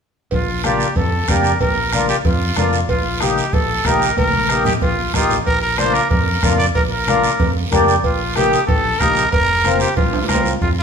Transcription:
0.31 fingered electric bass A#1, trumpet F4, bombo low, cowbell, high conga, low conga, long guiro
0.64 accordion A#3 D4 F4, trumpet G4, bombo rim, cowbell, high conga, short guiro
0.80 short guiro
0.96 fingered electric bass F2, trumpet A4, bombo low, cowbell, high conga, low conga, long guiro
1.28 fingered electric bass F2, accordion A#3 D4 G4, trumpet A#4, bombo low, bombo rim, cowbell, high conga, short guiro
1.44 short guiro
1.60 fingered electric bass A#1, trumpet A#4, bombo low, cowbell, high conga, low conga, long guiro
1.93 accordion A#3 D4 F4, bombo rim, cowbell, high conga, short guiro
2.09 trumpet G4, short guiro
2.25 fingered electric bass F2, trumpet F4, bombo low, cowbell, high conga, low conga, long guiro
2.56 fingered electric bass F2, accordion A#3 D4 F4, trumpet F4, bombo rim, cowbell, high conga, low timbale, short guiro
2.73 short guiro
2.89 fingered electric bass A#1, trumpet F4, bombo low, cowbell, high conga, low conga, long guiro
3.20 accordion A#3 D#4 G4, trumpet G4, bombo rim, cowbell, high conga, short guiro
3.38 short guiro
3.53 fingered electric bass A#1, trumpet A4, bombo low, cowbell, high conga, low conga, long guiro
3.85 fingered electric bass A#1, accordion A#3 D#4 G4, trumpet A#4, bombo low, bombo rim, cowbell, high conga, short guiro
4.02 short guiro
4.17 fingered electric bass A#1, trumpet A#4, bombo low, cowbell, high conga, long guiro
4.33 high conga
4.49 accordion A#3 D#4 G4, bombo rim, cowbell, short guiro
4.65 trumpet G4, low conga, short guiro
4.82 fingered electric bass A#1, trumpet F4, bombo low, cowbell, low conga, long guiro
5.13 fingered electric bass A#1, accordion A#3 D#4 G4, trumpet F4, bombo low, bombo rim, cowbell, low conga, low timbale, short guiro
5.30 low conga, short guiro
5.46 fingered electric bass A#1, trumpet A#4, bombo low, cowbell, high conga, long guiro
5.62 trumpet A#4
5.78 accordion A#3 D4 F4, trumpet C5, bombo rim, cowbell, high conga, short guiro
5.94 trumpet A#4, short guiro
6.10 fingered electric bass F2, trumpet A#4, bombo low, cowbell, high conga, low conga, long guiro
6.43 fingered electric bass F2, accordion A#3 D4 F4, bombo low, bombo rim, cowbell, high conga, low conga, short guiro
6.58 trumpet D5, short guiro
6.75 fingered electric bass A#1, trumpet A#4, bombo low, cowbell, high conga, low conga, long guiro
6.91 trumpet A#4
7.07 accordion A#3 D4 F4, bombo rim, cowbell, high conga, short guiro
7.24 short guiro
7.40 fingered electric bass F2, bombo low, cowbell, high conga, low conga, long guiro
7.72 fingered electric bass F2, accordion A#3 D4 G4, bombo low, bombo rim, cowbell, high conga, short guiro
7.88 short guiro
8.04 fingered electric bass A#1, trumpet F4, bombo low, cowbell, high conga, long guiro
8.36 accordion A#3 D#4 G4, trumpet G4, bombo rim, cowbell, high conga, short guiro
8.53 short guiro
8.67 fingered electric bass A#1, trumpet A4, bombo low, cowbell, high conga, low conga, long guiro
8.99 fingered electric bass A#1, accordion A#3 D#4 G4, trumpet A#4, bombo low, bombo rim, cowbell, high conga, short guiro
9.16 short guiro
9.31 fingered electric bass F1, trumpet A#4, bombo low, cowbell, high conga, low conga, long guiro
9.65 accordion A#3 C4 F4, bombo rim, cowbell, high conga, short guiro
9.80 trumpet G4, short guiro
9.96 fingered electric bass C2, trumpet F4, bombo low, cowbell, high conga, low conga, long guiro
10.13 high timbale
10.24 low timbale
10.28 fingered electric bass C2, accordion A#3 C4 F4, trumpet A#4, bombo low, bombo rim, cowbell, high conga, short guiro
10.35 low timbale
10.45 low timbale, short guiro
10.61 fingered electric bass F2, trumpet F4, bombo low, high conga, low conga, long guiro
10.79 trumpet F4

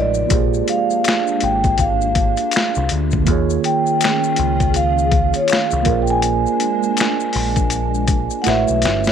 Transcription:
Already playing: picked electric bass A1, analog synth pad C3 F3 G#3, tine electric piano G#3 D#4 F4 A#4 F5, vibraphone D5
0.14 maracas
0.27 tine electric piano A#3 F4 G4, analog synth pad A#3 D4, kick, closed hi-hat, maracas
0.31 picked electric bass A#1, tine electric piano G#4 C5
0.36 tine electric piano D5
0.54 maracas
0.68 vibraphone F5, closed hi-hat, maracas
0.90 maracas
1.04 finger snap, closed hi-hat, maracas
1.08 finger snap, snare
1.27 maracas
1.40 picked electric bass G#1, vibraphone G5, closed hi-hat
1.64 kick, closed hi-hat, maracas
1.78 vibraphone F5, kick, closed hi-hat, maracas
2.01 maracas
2.15 kick, closed hi-hat
2.37 closed hi-hat, maracas
2.51 finger snap, closed hi-hat, maracas
2.56 finger snap, snare
2.75 picked electric bass C2, maracas
2.89 picked electric bass D2, closed hi-hat
3.11 kick, maracas
3.23 tine electric piano D#3 A#3, closed hi-hat, maracas
3.27 picked electric bass D#2, analog synth pad D#3 C#4 F4 G#4, tine electric piano F4 G#4, kick
3.32 tine electric piano C#5
3.50 maracas
3.64 vibraphone G5, closed hi-hat, maracas
3.87 maracas
4.01 finger snap, closed hi-hat, maracas
4.04 finger snap, snare
4.24 maracas
4.36 picked electric bass C#2, closed hi-hat
4.60 kick, closed hi-hat, maracas
4.74 vibraphone F5, closed hi-hat, maracas
4.98 maracas
5.11 kick, closed hi-hat
5.34 vibraphone C#5, closed hi-hat, maracas
5.48 vibraphone F5, finger snap, closed hi-hat, maracas
5.53 finger snap, snare
5.71 picked electric bass C2, maracas
5.83 analog synth pad G#3 A#3 D4, tine electric piano A#3 F4 A#4, kick, closed hi-hat
5.87 picked electric bass A#1, tine electric piano G#4 C5
5.92 tine electric piano D5
6.02 vibraphone G5
6.07 vibraphone G#5, maracas
6.22 closed hi-hat, maracas
6.46 maracas
6.60 closed hi-hat, maracas
6.83 maracas
6.97 finger snap, closed hi-hat, maracas
7.00 finger snap, snare
7.20 maracas
7.33 picked electric bass A#1, open hi-hat, maracas
7.56 kick, closed hi-hat, maracas
7.70 closed hi-hat, maracas
7.94 maracas
8.08 kick, closed hi-hat, maracas
8.30 maracas
8.42 tine electric piano A3 E4, vibraphone F#5, closed hi-hat
8.46 picked electric bass A1, analog synth pad F#3 A3 C#4, tine electric piano F#4 B4 C#5, vibraphone E5, finger snap, snare, maracas
8.68 picked electric bass B1, maracas
8.82 picked electric bass G1, snare, closed hi-hat, maracas
9.04 vibraphone C#5, snare, maracas

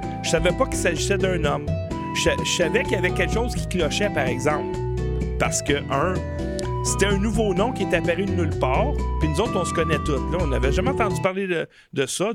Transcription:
Already playing: flute G5
0.02 upright bass A1, nylon-string guitar E3 G3 C4 E4, high bongo, claves, maracas
0.26 cuban tres E4, high bongo, high conga, maracas
0.37 upright bass A1
0.49 high bongo, high conga, maracas
0.72 upright bass G1, nylon-string guitar G3 C4 E4, cuban tres F#4, high bongo, claves, maracas
0.95 upright bass B1, muted nylon-string guitar stroke, high bongo, high conga, maracas
1.19 nylon-string guitar D#3 A3 B3 F#4, cuban tres A4, high conga, maracas
1.42 upright bass A2, nylon-string guitar D#3 A3 B3 F#4, high bongo, low bongo, high conga, claves, maracas
1.66 upright bass F#2, cuban tres E5, high bongo, high conga, maracas
1.90 upright bass E2, nylon-string guitar B2 D3 G3 B3 E4, cuban tres E4, flute B5, high bongo, high conga, maracas
2.15 high bongo, high conga, claves, maracas
2.26 upright bass E2
2.38 cuban tres B4, high bongo, high conga, maracas
2.61 upright bass D2, nylon-string guitar D3 G3 B3 E4, cuban tres F#4, flute A5, high bongo, high conga, maracas
2.85 upright bass B1, muted nylon-string guitar stroke, high bongo, high conga, claves, maracas
3.08 nylon-string guitar D#3 A3 B3 F#4, cuban tres D#4, flute F#5, high conga
3.31 nylon-string guitar D#3 A3 B3 F#4, high bongo, low bongo, high conga, maracas
3.55 upright bass A1, flute D#5, high bongo, high conga, maracas
3.79 upright bass A1, nylon-string guitar E3 G3 C4 E4, flute G5, high bongo, high conga, claves, maracas
4.03 cuban tres E4, high bongo, high conga
4.14 upright bass A1
4.27 flute A5, high bongo, high conga, maracas
4.50 upright bass G1, nylon-string guitar G3 C4 E4, cuban tres F#4, flute A5, high bongo, claves, maracas
4.73 upright bass B1, muted nylon-string guitar stroke, high bongo, high conga, maracas
4.97 nylon-string guitar D#3 A3 B3 F#4, cuban tres A4, high conga, maracas
5.20 nylon-string guitar D#3 A3 B3 F#4, high bongo, low bongo, high conga, claves, maracas
5.44 upright bass A1, cuban tres E5, high bongo, high conga, maracas
5.68 upright bass E2, nylon-string guitar B2 D3 G3 B3 E4, cuban tres E4, high bongo, high conga, maracas
5.92 flute D5, high bongo, high conga, claves, maracas
6.02 upright bass E2
6.15 cuban tres B4, high bongo, high conga, maracas
6.38 upright bass C2, nylon-string guitar D3 G3 B3 E4, cuban tres F#4, high bongo, high conga, maracas
6.62 upright bass B1, flute B5, high bongo, high conga, claves, maracas
6.86 nylon-string guitar D#3 A3 B3 F#4, cuban tres D#4, high conga
7.09 nylon-string guitar D#3 A3 B3 F#4, flute A5, high bongo, low bongo, high conga, maracas
7.33 upright bass A1, flute G5, high bongo, high conga, maracas
7.57 upright bass A1, nylon-string guitar E3 G3 C4 E4, high bongo, high conga, claves, maracas
7.81 cuban tres E4, high bongo, high conga
7.92 upright bass A1
8.04 high bongo, high conga, maracas
8.27 upright bass F#2, nylon-string guitar G3 C4 E4, cuban tres F#4, high bongo, claves, maracas
8.51 upright bass B1, muted nylon-string guitar stroke, high bongo, high conga, maracas
8.74 nylon-string guitar D#3 A3 B3 F#4, cuban tres A4, high conga
8.98 nylon-string guitar D#3 A3 B3 F#4, flute B5, high bongo, low bongo, claves, maracas
9.21 upright bass D#2, cuban tres E5, high bongo, low conga, maracas
9.45 upright bass E2, nylon-string guitar B2 D3 G3 B3 E4, cuban tres E4, flute D6, high bongo, high conga, maracas
9.69 high bongo, high conga, claves, maracas
9.80 upright bass E2
9.92 cuban tres G4, high bongo, high conga, maracas
10.04 upright bass C2
10.16 nylon-string guitar D3 G3 B3 E4, flute B5, high bongo, maracas
10.39 upright bass B1, cuban tres D#4, muted nylon-string guitar stroke, high bongo, high conga, low conga, claves, maracas
10.62 nylon-string guitar D#3 A3 B3 F#4, cuban tres F#4, high conga, low conga, maracas
10.74 upright bass F#2
10.86 nylon-string guitar D#3 A3 B3 F#4, flute A5, high bongo, low bongo, high conga, maracas
10.98 upright bass B2
11.10 cuban tres E4, high bongo, high conga, maracas

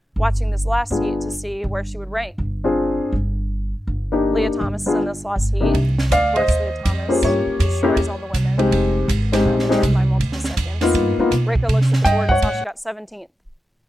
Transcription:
0.16 upright bass G1
0.90 upright bass G1, grand piano B3 D4 F4 G#4
1.64 upright bass G1
2.38 upright bass G1
2.64 grand piano C4 D4 F4 G#4
3.12 upright bass G1
3.87 upright bass G1
4.12 grand piano A#3 D4 D#4 G4
4.61 upright bass G1
4.86 grand piano B3 D4 F4 G#4
5.36 upright bass G1
5.61 grand piano C3 A#3 D4 D#4 G4
5.74 upright bass C2, kick, ride
5.98 snare
6.10 upright bass D2, grand piano D5 F5, kick, hi-hat pedal, ride
6.36 grand piano C5 D#5, ride
6.48 upright bass D#2, kick, ride
6.85 upright bass F2, kick, hi-hat pedal, ride
7.09 grand piano A#3 C#4 F4 G4 G#4 C5
7.22 upright bass G2, grand piano G4 C#5, kick, ride
7.46 muted upright bass stroke
7.59 upright bass F2, kick, hi-hat pedal, ride
7.83 grand piano A#3 C#4 E4 G4
7.96 upright bass E2, kick, ride
8.33 upright bass C2, kick, hi-hat pedal, ride
8.58 grand piano G#3 C4 D#4 G4, ride
8.71 upright bass F1, kick, ride
9.08 upright bass G#1, kick, hi-hat pedal, ride
9.32 grand piano G#3 C4 D#4 G4, snare, ride
9.45 upright bass A#1, kick
9.59 snare
9.69 grand piano G#3 C4 D#4 G4, snare
9.83 upright bass C2, kick, hi-hat pedal, ride
10.20 upright bass D2, kick, ride
10.32 snare
10.44 snare
10.57 upright bass E2, kick, hi-hat pedal, ride
10.81 grand piano A#3 B3 D#4 F4, snare, ride
10.94 upright bass G2, kick, ride
11.17 grand piano A#3 B3 D#4 F4, muted upright bass stroke
11.31 upright bass B2, kick, hi-hat pedal, ride
11.55 kick
11.68 upright bass C3, kick, ride
11.81 snare
11.93 snare
12.05 upright bass G2, grand piano D#5 G5, kick, hi-hat pedal, ride
12.29 grand piano C#5 F#5, kick
12.42 upright bass A2, kick, ride

